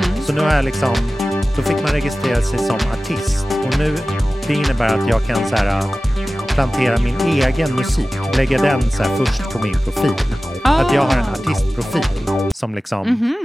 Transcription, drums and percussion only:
0.04 kick, clap, closed hi-hat, ride, shaker
0.16 snare, closed hi-hat, shaker
0.27 open hi-hat, shaker
0.39 closed hi-hat, high woodblock, shaker
0.50 kick, closed hi-hat, ride, shaker
0.62 closed hi-hat
0.73 snare, open hi-hat, shaker
0.85 closed hi-hat, shaker
0.96 kick, clap, closed hi-hat, ride, shaker
1.08 snare, closed hi-hat
1.20 open hi-hat, shaker
1.31 closed hi-hat, shaker
1.43 kick, closed hi-hat, ride, shaker
1.55 closed hi-hat, shaker
1.66 snare, open hi-hat, shaker
1.78 snare, closed hi-hat, shaker
1.88 kick, clap, closed hi-hat, ride, shaker
2.01 snare, closed hi-hat, shaker
2.12 open hi-hat, shaker
2.24 snare, closed hi-hat, high woodblock, shaker
2.35 kick, closed hi-hat, ride, shaker
2.47 closed hi-hat, shaker
2.58 snare, open hi-hat, shaker
2.70 closed hi-hat, high woodblock, shaker
2.81 kick, clap, closed hi-hat, ride, shaker
2.93 snare, closed hi-hat, shaker
3.04 open hi-hat, shaker
3.16 closed hi-hat, shaker
3.27 kick, closed hi-hat, ride, shaker
3.39 shaker
3.50 snare, open hi-hat, shaker
3.62 closed hi-hat, shaker
3.73 kick, clap, closed hi-hat, ride, shaker
3.85 snare, closed hi-hat, shaker
3.96 open hi-hat, shaker
4.08 closed hi-hat, high woodblock, shaker
4.20 kick, closed hi-hat, ride, shaker
4.31 closed hi-hat
4.43 snare, open hi-hat, shaker
4.55 closed hi-hat, shaker
4.65 kick, clap, closed hi-hat, ride, shaker
4.78 snare, closed hi-hat
4.89 open hi-hat, shaker
5.01 closed hi-hat, shaker
5.12 kick, closed hi-hat, ride, shaker
5.24 shaker
5.35 snare, open hi-hat, shaker
5.47 closed hi-hat, shaker
5.58 kick, clap, closed hi-hat, ride, shaker
5.70 snare, closed hi-hat, shaker
5.81 open hi-hat, shaker
5.93 closed hi-hat, high woodblock, shaker
6.04 kick, closed hi-hat, ride, shaker
6.16 closed hi-hat
6.27 snare, open hi-hat, shaker
6.39 closed hi-hat, high woodblock, shaker
6.50 kick, clap, closed hi-hat, ride, shaker
6.62 snare, closed hi-hat
6.73 open hi-hat, shaker
6.85 closed hi-hat, shaker
6.97 kick, closed hi-hat, ride, shaker
7.08 shaker
7.20 snare, open hi-hat, shaker
7.32 closed hi-hat, shaker
7.42 kick, clap, closed hi-hat, ride, shaker
7.55 snare, closed hi-hat, shaker
7.66 open hi-hat, shaker
7.78 closed hi-hat, high woodblock, shaker
7.89 kick, closed hi-hat, ride, shaker
8.01 closed hi-hat
8.12 snare, open hi-hat, shaker
8.24 closed hi-hat, shaker
8.35 kick, clap, closed hi-hat, ride, shaker
8.47 snare, closed hi-hat
8.58 open hi-hat, shaker
8.70 closed hi-hat, shaker
8.81 kick, closed hi-hat, ride, shaker
8.93 closed hi-hat, shaker
9.04 snare, open hi-hat, shaker
9.16 closed hi-hat, shaker
9.27 kick, clap, closed hi-hat, ride, shaker
9.39 snare, closed hi-hat, shaker
9.50 open hi-hat, shaker
9.62 closed hi-hat, high woodblock, shaker
9.73 kick, closed hi-hat, ride, shaker
9.85 closed hi-hat
9.97 snare, open hi-hat, shaker
10.09 closed hi-hat, high woodblock, shaker
10.19 kick, clap, closed hi-hat, ride, shaker
10.32 snare, closed hi-hat
10.43 open hi-hat, shaker
10.55 closed hi-hat, shaker
10.66 kick, closed hi-hat, ride, shaker
10.78 shaker
10.89 snare, open hi-hat, shaker
11.01 closed hi-hat, shaker
11.12 kick, clap, closed hi-hat, ride, shaker
11.24 snare, closed hi-hat, shaker
11.35 open hi-hat, shaker
11.47 closed hi-hat, high woodblock, shaker
11.58 kick, closed hi-hat, ride, shaker
11.70 closed hi-hat
11.81 snare, open hi-hat, shaker
11.93 closed hi-hat, shaker
12.04 kick, clap, closed hi-hat, ride, shaker
12.16 snare, closed hi-hat
12.27 open hi-hat, shaker
12.39 closed hi-hat, shaker

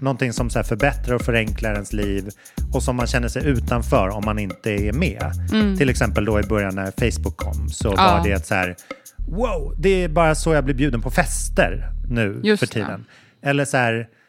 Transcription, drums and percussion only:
0.37 kick, shaker
0.53 shaker
0.65 shaker
0.80 cross-stick, shaker
0.93 shaker
1.08 shaker
1.20 kick, cross-stick, shaker
1.35 shaker
1.47 kick, shaker
1.63 shaker
1.75 cross-stick, shaker
1.90 shaker
2.03 kick, cross-stick, shaker
2.18 shaker
2.30 shaker
2.46 shaker
2.58 kick, shaker
2.73 shaker
2.85 shaker
3.00 cross-stick, shaker
3.13 shaker
3.28 shaker
3.40 kick, shaker
3.55 shaker
3.68 kick, shaker
3.83 shaker
3.95 kick, shaker
4.11 shaker
4.23 kick, cross-stick, shaker
4.38 shaker
4.50 cross-stick, shaker
4.66 shaker
4.78 kick, shaker
4.93 shaker
5.05 shaker
5.20 cross-stick, shaker
5.33 shaker
5.48 shaker
5.60 kick, cross-stick, shaker
5.76 shaker
5.88 kick, shaker
6.03 shaker
6.16 cross-stick, shaker
6.31 shaker
6.43 kick, cross-stick, shaker
6.58 shaker
6.70 shaker
6.86 shaker
6.98 kick, shaker
7.13 shaker
7.25 shaker
7.40 cross-stick, shaker
7.53 shaker
7.68 shaker
7.81 kick
7.96 shaker
8.08 shaker
8.23 shaker
8.36 shaker
8.51 shaker
8.63 cross-stick, shaker
8.78 shaker
8.91 cross-stick
9.06 shaker

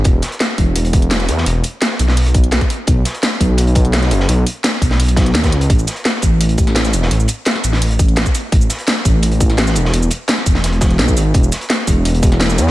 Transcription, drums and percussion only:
0.04 kick, closed hi-hat
0.22 snare, closed hi-hat
0.32 closed hi-hat
0.40 snare, closed hi-hat
0.58 kick, closed hi-hat
0.76 closed hi-hat
0.85 closed hi-hat
0.93 kick, closed hi-hat
1.02 closed hi-hat
1.11 snare, closed hi-hat
1.19 snare, closed hi-hat
1.29 closed hi-hat
1.37 snare
1.46 closed hi-hat
1.64 closed hi-hat
1.81 snare, closed hi-hat
1.99 closed hi-hat
2.08 snare
2.17 closed hi-hat, open hi-hat
2.26 closed hi-hat
2.34 kick, closed hi-hat
2.44 closed hi-hat
2.51 snare, closed hi-hat
2.61 kick, closed hi-hat
2.70 closed hi-hat
2.87 kick, closed hi-hat
3.05 snare, closed hi-hat
3.14 closed hi-hat
3.23 snare, closed hi-hat
3.40 kick, closed hi-hat
3.58 closed hi-hat
3.67 closed hi-hat
3.75 kick, closed hi-hat
3.85 closed hi-hat
3.93 snare, closed hi-hat
4.02 snare, closed hi-hat
4.11 closed hi-hat
4.20 snare
4.29 closed hi-hat
4.47 closed hi-hat
4.64 snare, closed hi-hat
4.82 kick, closed hi-hat
4.91 snare
5.00 closed hi-hat, open hi-hat
5.08 closed hi-hat
5.16 kick, snare, closed hi-hat
5.26 closed hi-hat
5.35 snare, closed hi-hat
5.43 kick, snare, closed hi-hat
5.52 closed hi-hat
5.61 closed hi-hat
5.70 kick, closed hi-hat
5.79 shaker
5.87 snare, closed hi-hat, shaker
5.96 closed hi-hat
6.05 snare, closed hi-hat
6.22 kick, closed hi-hat, shaker
6.41 closed hi-hat
6.49 closed hi-hat
6.58 kick, closed hi-hat, shaker
6.67 snare, closed hi-hat
6.75 snare, closed hi-hat
6.85 snare, closed hi-hat, shaker
6.93 closed hi-hat, shaker
7.02 snare
7.11 closed hi-hat
7.20 shaker
7.28 closed hi-hat, shaker
7.46 snare, closed hi-hat
7.55 snare
7.64 closed hi-hat, shaker
7.73 snare
7.82 closed hi-hat, open hi-hat
7.91 closed hi-hat
7.99 kick, closed hi-hat, shaker
8.08 closed hi-hat
8.16 snare, closed hi-hat
8.26 kick, closed hi-hat, shaker
8.35 closed hi-hat, shaker
8.52 kick, closed hi-hat
8.61 shaker
8.70 snare, closed hi-hat, shaker
8.78 closed hi-hat
8.87 snare, closed hi-hat
9.05 kick, closed hi-hat, shaker
9.23 closed hi-hat
9.31 closed hi-hat
9.40 kick, closed hi-hat, shaker
9.50 snare, closed hi-hat
9.58 snare, closed hi-hat
9.67 snare, closed hi-hat, shaker
9.75 closed hi-hat, shaker
9.85 snare
9.93 closed hi-hat
10.02 shaker
10.11 closed hi-hat, shaker
10.28 snare, closed hi-hat
10.38 snare
10.46 kick, closed hi-hat, shaker
10.55 snare
10.64 snare, closed hi-hat
10.72 closed hi-hat
10.81 kick, snare, closed hi-hat, shaker
10.91 closed hi-hat
10.99 snare, closed hi-hat
11.08 kick, closed hi-hat, shaker
11.17 closed hi-hat, shaker
11.34 kick, closed hi-hat
11.43 shaker
11.52 snare, closed hi-hat, shaker
11.61 closed hi-hat
11.70 snare, closed hi-hat
11.87 kick, closed hi-hat, shaker
12.05 closed hi-hat
12.14 closed hi-hat
12.23 kick, closed hi-hat, shaker
12.32 snare, closed hi-hat
12.40 snare, closed hi-hat
12.50 snare, closed hi-hat, shaker
12.58 closed hi-hat, shaker
12.67 snare

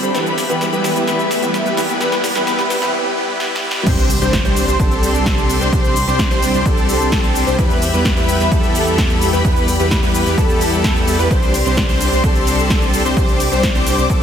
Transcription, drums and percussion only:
0.03 closed hi-hat, shaker
0.15 snare, closed hi-hat, shaker
0.26 closed hi-hat, shaker
0.38 snare, open hi-hat, shaker
0.49 closed hi-hat, shaker
0.61 snare, closed hi-hat, shaker
0.73 closed hi-hat, shaker
0.84 snare, open hi-hat, shaker
0.96 closed hi-hat, shaker
1.08 snare, closed hi-hat, shaker
1.19 closed hi-hat, shaker
1.31 snare, open hi-hat, shaker
1.42 closed hi-hat, shaker
1.54 snare, closed hi-hat, shaker
1.66 closed hi-hat, shaker
1.77 snare, open hi-hat, shaker
1.89 closed hi-hat, shaker
2.01 snare, closed hi-hat, shaker
2.12 snare, closed hi-hat, shaker
2.24 snare, open hi-hat, shaker
2.35 snare, closed hi-hat, shaker
2.47 snare, closed hi-hat, shaker
2.59 snare, closed hi-hat, shaker
2.70 snare, open hi-hat, shaker
2.82 snare, closed hi-hat, shaker
3.40 snare
3.56 snare
3.71 snare
3.87 kick, closed hi-hat, crash, shaker
3.98 closed hi-hat, shaker
4.10 open hi-hat, shaker
4.21 closed hi-hat, shaker
4.33 kick, snare, closed hi-hat, shaker
4.45 closed hi-hat, shaker
4.56 open hi-hat, shaker
4.68 closed hi-hat, shaker
4.80 kick, closed hi-hat, shaker
4.91 closed hi-hat, shaker
5.03 open hi-hat, shaker
5.15 closed hi-hat, shaker
5.26 kick, snare, closed hi-hat, shaker
5.38 closed hi-hat, shaker
5.49 open hi-hat, shaker
5.61 closed hi-hat, shaker
5.73 kick, closed hi-hat, shaker
5.84 closed hi-hat, shaker
5.96 open hi-hat, shaker
6.08 closed hi-hat, shaker
6.19 kick, snare, closed hi-hat, shaker
6.31 closed hi-hat, shaker
6.42 open hi-hat, shaker
6.54 closed hi-hat, shaker
6.66 kick, closed hi-hat, shaker
6.77 closed hi-hat, shaker
6.89 open hi-hat, shaker
7.00 closed hi-hat, shaker
7.12 kick, snare, closed hi-hat, shaker
7.24 closed hi-hat, shaker
7.35 open hi-hat, shaker
7.47 closed hi-hat, shaker
7.59 kick, closed hi-hat, shaker
7.70 closed hi-hat, shaker
7.82 open hi-hat, shaker
7.93 closed hi-hat, shaker
8.05 kick, snare, closed hi-hat, shaker
8.17 closed hi-hat, shaker
8.28 open hi-hat, shaker
8.40 closed hi-hat, shaker
8.52 kick, closed hi-hat, shaker
8.63 closed hi-hat, shaker
8.75 open hi-hat, shaker
8.87 closed hi-hat, shaker
8.98 kick, snare, closed hi-hat, shaker
9.10 closed hi-hat, shaker
9.21 open hi-hat, shaker
9.33 closed hi-hat, shaker
9.45 kick, closed hi-hat, shaker
9.56 closed hi-hat, shaker
9.68 open hi-hat, shaker
9.80 closed hi-hat, shaker
9.91 kick, snare, closed hi-hat, shaker
10.03 closed hi-hat, shaker
10.14 open hi-hat, shaker
10.26 closed hi-hat, shaker
10.38 kick, closed hi-hat, shaker
10.49 closed hi-hat, shaker
10.61 open hi-hat, shaker
10.73 closed hi-hat, shaker
10.84 kick, snare, closed hi-hat, shaker
10.96 closed hi-hat, shaker
11.08 open hi-hat, shaker
11.19 closed hi-hat, shaker
11.31 kick, closed hi-hat, shaker
11.42 closed hi-hat, shaker
11.54 open hi-hat, ride, shaker
11.66 closed hi-hat, shaker
11.77 kick, snare, closed hi-hat, shaker
11.89 closed hi-hat, shaker
12.01 open hi-hat, ride, shaker
12.12 closed hi-hat, shaker
12.24 kick, closed hi-hat, shaker
12.35 closed hi-hat, shaker
12.47 open hi-hat, ride, shaker
12.59 closed hi-hat, shaker
12.70 kick, snare, closed hi-hat, shaker
12.82 closed hi-hat, shaker
12.94 open hi-hat, ride, shaker
13.05 closed hi-hat, shaker
13.17 kick, closed hi-hat, shaker
13.28 closed hi-hat, shaker
13.40 open hi-hat, ride, shaker
13.52 shaker
13.63 kick, snare, closed hi-hat, shaker
13.75 closed hi-hat, shaker
13.87 open hi-hat, ride, shaker
13.98 closed hi-hat, shaker
14.10 kick, closed hi-hat, shaker

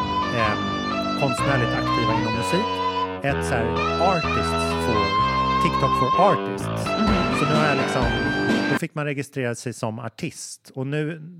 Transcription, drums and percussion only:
7.07 kick, open hi-hat
7.31 open hi-hat
7.54 snare, open hi-hat
7.78 open hi-hat
8.02 kick, open hi-hat
8.26 open hi-hat
8.49 snare, open hi-hat
8.73 open hi-hat

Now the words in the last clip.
eh, konstnärligt aktiva inom musik ett så här artists for TikTok for artists. Så nu har jag liksom, då fick man registrera sig som artist och nu